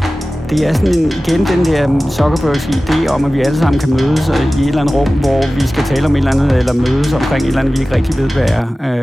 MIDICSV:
0, 0, Header, 1, 5, 480
1, 0, Start_track
1, 0, Tempo, 359281
1, 999, Time_signature, 4, 2, 24, 8
1, 11507, End_track
2, 0, Start_track
2, 0, Title_t, "Kalimba"
2, 0, Program_c, 0, 108
2, 41, Note_on_c, 0, 63, 99
2, 980, Note_off_c, 0, 63, 0
2, 1717, Note_on_c, 0, 63, 77
2, 1938, Note_off_c, 0, 63, 0
2, 2678, Note_on_c, 0, 66, 79
2, 2899, Note_off_c, 0, 66, 0
2, 2915, Note_on_c, 0, 63, 107
2, 3857, Note_off_c, 0, 63, 0
2, 4598, Note_on_c, 0, 63, 80
2, 4819, Note_off_c, 0, 63, 0
2, 4837, Note_on_c, 0, 63, 87
2, 5068, Note_off_c, 0, 63, 0
2, 5561, Note_on_c, 0, 66, 78
2, 5780, Note_off_c, 0, 66, 0
2, 5799, Note_on_c, 0, 63, 101
2, 6020, Note_off_c, 0, 63, 0
2, 6284, Note_on_c, 0, 75, 75
2, 6512, Note_off_c, 0, 75, 0
2, 6522, Note_on_c, 0, 63, 76
2, 6741, Note_off_c, 0, 63, 0
2, 6758, Note_on_c, 0, 63, 86
2, 6989, Note_off_c, 0, 63, 0
2, 7480, Note_on_c, 0, 66, 77
2, 7700, Note_off_c, 0, 66, 0
2, 7716, Note_on_c, 0, 64, 101
2, 8658, Note_off_c, 0, 64, 0
2, 9403, Note_on_c, 0, 63, 78
2, 9621, Note_off_c, 0, 63, 0
2, 9643, Note_on_c, 0, 63, 80
2, 9871, Note_off_c, 0, 63, 0
2, 10362, Note_on_c, 0, 66, 76
2, 10581, Note_off_c, 0, 66, 0
2, 10602, Note_on_c, 0, 64, 105
2, 11507, Note_off_c, 0, 64, 0
2, 11507, End_track
3, 0, Start_track
3, 0, Title_t, "Detuned saw bass"
3, 0, Program_c, 1, 39
3, 44, Note_on_c, 1, 27, 99
3, 1125, Note_off_c, 1, 27, 0
3, 1384, Note_on_c, 1, 27, 99
3, 1720, Note_on_c, 1, 30, 80
3, 1740, Note_off_c, 1, 27, 0
3, 1958, Note_on_c, 1, 37, 99
3, 1978, Note_off_c, 1, 30, 0
3, 2199, Note_on_c, 1, 27, 96
3, 2219, Note_off_c, 1, 37, 0
3, 2907, Note_off_c, 1, 27, 0
3, 2918, Note_on_c, 1, 27, 105
3, 3639, Note_on_c, 1, 30, 80
3, 3659, Note_off_c, 1, 27, 0
3, 3880, Note_on_c, 1, 27, 96
3, 3900, Note_off_c, 1, 30, 0
3, 4964, Note_off_c, 1, 27, 0
3, 5224, Note_on_c, 1, 27, 100
3, 5567, Note_on_c, 1, 30, 79
3, 5587, Note_off_c, 1, 27, 0
3, 5801, Note_on_c, 1, 37, 96
3, 5821, Note_off_c, 1, 30, 0
3, 6043, Note_on_c, 1, 27, 96
3, 6063, Note_off_c, 1, 37, 0
3, 6527, Note_on_c, 1, 32, 105
3, 6547, Note_off_c, 1, 27, 0
3, 6747, Note_off_c, 1, 32, 0
3, 6763, Note_on_c, 1, 30, 97
3, 7483, Note_on_c, 1, 34, 81
3, 7503, Note_off_c, 1, 30, 0
3, 7722, Note_on_c, 1, 30, 101
3, 7742, Note_off_c, 1, 34, 0
3, 8805, Note_off_c, 1, 30, 0
3, 9066, Note_on_c, 1, 30, 101
3, 9401, Note_on_c, 1, 34, 80
3, 9421, Note_off_c, 1, 30, 0
3, 9642, Note_on_c, 1, 28, 97
3, 9662, Note_off_c, 1, 34, 0
3, 9885, Note_on_c, 1, 30, 98
3, 9905, Note_off_c, 1, 28, 0
3, 10590, Note_off_c, 1, 30, 0
3, 10604, Note_on_c, 1, 30, 100
3, 11323, Note_on_c, 1, 34, 82
3, 11343, Note_off_c, 1, 30, 0
3, 11507, Note_off_c, 1, 34, 0
3, 11507, End_track
4, 0, Start_track
4, 0, Title_t, "Struck metal"
4, 1146, Note_on_c, 9, 77, 40
4, 1280, Note_off_c, 9, 77, 0
4, 1483, Note_on_c, 9, 77, 80
4, 1616, Note_off_c, 9, 77, 0
4, 1721, Note_on_c, 9, 77, 55
4, 1854, Note_off_c, 9, 77, 0
4, 3397, Note_on_c, 9, 77, 80
4, 3531, Note_off_c, 9, 77, 0
4, 3638, Note_on_c, 9, 77, 55
4, 3772, Note_off_c, 9, 77, 0
4, 4983, Note_on_c, 9, 77, 35
4, 5116, Note_off_c, 9, 77, 0
4, 5323, Note_on_c, 9, 77, 75
4, 5457, Note_off_c, 9, 77, 0
4, 5563, Note_on_c, 9, 77, 51
4, 5697, Note_off_c, 9, 77, 0
4, 7242, Note_on_c, 9, 77, 79
4, 7376, Note_off_c, 9, 77, 0
4, 7482, Note_on_c, 9, 77, 53
4, 7615, Note_off_c, 9, 77, 0
4, 8824, Note_on_c, 9, 77, 39
4, 8957, Note_off_c, 9, 77, 0
4, 9162, Note_on_c, 9, 77, 75
4, 9295, Note_off_c, 9, 77, 0
4, 9403, Note_on_c, 9, 77, 54
4, 9537, Note_off_c, 9, 77, 0
4, 11084, Note_on_c, 9, 77, 80
4, 11218, Note_off_c, 9, 77, 0
4, 11323, Note_on_c, 9, 77, 58
4, 11457, Note_off_c, 9, 77, 0
4, 11507, End_track
5, 0, Start_track
5, 0, Title_t, "Drums"
5, 44, Note_on_c, 9, 39, 116
5, 178, Note_off_c, 9, 39, 0
5, 283, Note_on_c, 9, 42, 84
5, 417, Note_off_c, 9, 42, 0
5, 427, Note_on_c, 9, 82, 37
5, 560, Note_off_c, 9, 82, 0
5, 765, Note_on_c, 9, 42, 69
5, 765, Note_on_c, 9, 82, 65
5, 899, Note_off_c, 9, 42, 0
5, 899, Note_off_c, 9, 82, 0
5, 1000, Note_on_c, 9, 36, 125
5, 1134, Note_off_c, 9, 36, 0
5, 1244, Note_on_c, 9, 42, 78
5, 1244, Note_on_c, 9, 82, 60
5, 1378, Note_off_c, 9, 42, 0
5, 1378, Note_off_c, 9, 82, 0
5, 1721, Note_on_c, 9, 42, 72
5, 1721, Note_on_c, 9, 82, 66
5, 1854, Note_off_c, 9, 42, 0
5, 1854, Note_off_c, 9, 82, 0
5, 1961, Note_on_c, 9, 39, 125
5, 2094, Note_off_c, 9, 39, 0
5, 2199, Note_on_c, 9, 42, 80
5, 2333, Note_off_c, 9, 42, 0
5, 2340, Note_on_c, 9, 82, 37
5, 2474, Note_off_c, 9, 82, 0
5, 2677, Note_on_c, 9, 42, 70
5, 2677, Note_on_c, 9, 82, 65
5, 2810, Note_off_c, 9, 42, 0
5, 2810, Note_off_c, 9, 82, 0
5, 2918, Note_on_c, 9, 36, 124
5, 3052, Note_off_c, 9, 36, 0
5, 3157, Note_on_c, 9, 42, 78
5, 3157, Note_on_c, 9, 82, 59
5, 3290, Note_off_c, 9, 42, 0
5, 3290, Note_off_c, 9, 82, 0
5, 3638, Note_on_c, 9, 42, 69
5, 3638, Note_on_c, 9, 82, 65
5, 3639, Note_on_c, 9, 36, 66
5, 3772, Note_off_c, 9, 36, 0
5, 3772, Note_off_c, 9, 42, 0
5, 3772, Note_off_c, 9, 82, 0
5, 3877, Note_on_c, 9, 39, 123
5, 4011, Note_off_c, 9, 39, 0
5, 4119, Note_on_c, 9, 42, 84
5, 4252, Note_off_c, 9, 42, 0
5, 4264, Note_on_c, 9, 82, 35
5, 4398, Note_off_c, 9, 82, 0
5, 4602, Note_on_c, 9, 42, 70
5, 4602, Note_on_c, 9, 82, 65
5, 4736, Note_off_c, 9, 42, 0
5, 4736, Note_off_c, 9, 82, 0
5, 4840, Note_on_c, 9, 36, 126
5, 4974, Note_off_c, 9, 36, 0
5, 5083, Note_on_c, 9, 42, 72
5, 5083, Note_on_c, 9, 82, 61
5, 5217, Note_off_c, 9, 42, 0
5, 5217, Note_off_c, 9, 82, 0
5, 5563, Note_on_c, 9, 42, 69
5, 5563, Note_on_c, 9, 82, 64
5, 5697, Note_off_c, 9, 42, 0
5, 5697, Note_off_c, 9, 82, 0
5, 5801, Note_on_c, 9, 39, 121
5, 5935, Note_off_c, 9, 39, 0
5, 6042, Note_on_c, 9, 42, 79
5, 6175, Note_off_c, 9, 42, 0
5, 6186, Note_on_c, 9, 82, 37
5, 6319, Note_off_c, 9, 82, 0
5, 6521, Note_on_c, 9, 42, 65
5, 6521, Note_on_c, 9, 82, 65
5, 6655, Note_off_c, 9, 42, 0
5, 6655, Note_off_c, 9, 82, 0
5, 6762, Note_on_c, 9, 36, 121
5, 6895, Note_off_c, 9, 36, 0
5, 7002, Note_on_c, 9, 42, 71
5, 7002, Note_on_c, 9, 82, 61
5, 7135, Note_off_c, 9, 42, 0
5, 7135, Note_off_c, 9, 82, 0
5, 7482, Note_on_c, 9, 36, 61
5, 7482, Note_on_c, 9, 42, 65
5, 7482, Note_on_c, 9, 82, 70
5, 7615, Note_off_c, 9, 36, 0
5, 7615, Note_off_c, 9, 42, 0
5, 7615, Note_off_c, 9, 82, 0
5, 7720, Note_on_c, 9, 39, 121
5, 7854, Note_off_c, 9, 39, 0
5, 7959, Note_on_c, 9, 42, 77
5, 8093, Note_off_c, 9, 42, 0
5, 8102, Note_on_c, 9, 82, 37
5, 8236, Note_off_c, 9, 82, 0
5, 8441, Note_on_c, 9, 42, 65
5, 8441, Note_on_c, 9, 82, 68
5, 8574, Note_off_c, 9, 42, 0
5, 8574, Note_off_c, 9, 82, 0
5, 8682, Note_on_c, 9, 36, 117
5, 8816, Note_off_c, 9, 36, 0
5, 8920, Note_on_c, 9, 42, 71
5, 8920, Note_on_c, 9, 82, 64
5, 9054, Note_off_c, 9, 42, 0
5, 9054, Note_off_c, 9, 82, 0
5, 9403, Note_on_c, 9, 42, 67
5, 9403, Note_on_c, 9, 82, 73
5, 9537, Note_off_c, 9, 42, 0
5, 9537, Note_off_c, 9, 82, 0
5, 9642, Note_on_c, 9, 39, 111
5, 9776, Note_off_c, 9, 39, 0
5, 9885, Note_on_c, 9, 42, 76
5, 10018, Note_off_c, 9, 42, 0
5, 10027, Note_on_c, 9, 82, 40
5, 10161, Note_off_c, 9, 82, 0
5, 10366, Note_on_c, 9, 42, 64
5, 10366, Note_on_c, 9, 82, 69
5, 10500, Note_off_c, 9, 42, 0
5, 10500, Note_off_c, 9, 82, 0
5, 10602, Note_on_c, 9, 36, 117
5, 10735, Note_off_c, 9, 36, 0
5, 10844, Note_on_c, 9, 42, 75
5, 10844, Note_on_c, 9, 82, 68
5, 10978, Note_off_c, 9, 42, 0
5, 10978, Note_off_c, 9, 82, 0
5, 11321, Note_on_c, 9, 36, 60
5, 11323, Note_on_c, 9, 42, 67
5, 11323, Note_on_c, 9, 82, 73
5, 11455, Note_off_c, 9, 36, 0
5, 11457, Note_off_c, 9, 42, 0
5, 11457, Note_off_c, 9, 82, 0
5, 11507, End_track
0, 0, End_of_file